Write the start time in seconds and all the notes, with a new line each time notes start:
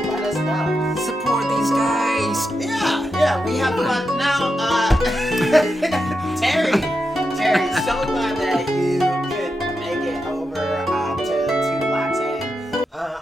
Already playing: C4
0.04 G#3 C4 F#4 G#4
0.11 G#4
0.17 G#4
0.24 G#4
0.32 D#3 D#4 C5
0.65 G#3 C4 F#4
0.94 G#3 C4 D#4 F#4 C5
1.25 C#3 E4 C#5
1.34 C#5
1.42 C#5
1.50 C#5
1.56 G#3 C#4 E4 C#5
1.65 C#5
1.71 C#5
1.78 C#5
1.86 G#3 C#4 E4 C#5
1.92 C#5
1.99 C#5
2.06 C#5
2.14 G#2 C#5
2.21 C#5
2.29 C#5
2.36 C#5
2.50 G#3 C#4 E4
2.80 G#3 C#4 E4
3.11 F#2 F#4
3.44 F#3 A3 E4 A4
3.74 F#3 A3 E4 B4
4.05 C#3 C#5
4.38 F#3 A3 E4 C#5
4.69 F#3 A3 E4 C#5
4.99 B2 B4
5.30 F#3 B3 D#4 A4
5.61 F#3 B3 D#4 G#4
5.91 F#2 F#4
6.23 F#3 B3 D#4
6.53 F#3 B3 D#4
6.82 D3 E4
7.15 C#4 D4 F#4
7.22 F#4
7.30 F#4
7.38 F#4
7.44 C#4 D4 F#4
7.52 F#4
7.58 F#4
7.67 F#4
7.73 A2 A4
8.06 C#4 D4 F#4 A4
8.15 A4
8.22 A4
8.29 A4
8.36 C#4 D4 F#4 A4
8.42 A4
8.51 A4
8.67 C#3 G#4
9.00 C#4 F4 F#4 G#4
9.24 F#4
9.30 G#3 C#4 F4 G#4
9.60 G#2 G#3 F4
9.69 F4
9.77 F4
9.84 F4
9.92 C#4 F4 G#4
10.01 F4
10.07 F4
10.15 F4
10.22 C#4 F4 G#4
10.54 F#2 C#4 A4
10.87 A3 E4 F#4 C#5
11.16 A3 E4 F#4 D5
11.46 C#3 A4 E5
11.79 A3 E4 F#4 A4 E5
12.10 A3 E4 F#4
12.39 G#2 B3 G#4
12.71 G#3 B3 D4 B4
12.78 B4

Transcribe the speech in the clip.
let us know. Support these guys. Yeah, yeah, we have Come fun now. Uh, Terry, Terry, so glad that you could make it over uh, to Two Blacks and. Uh,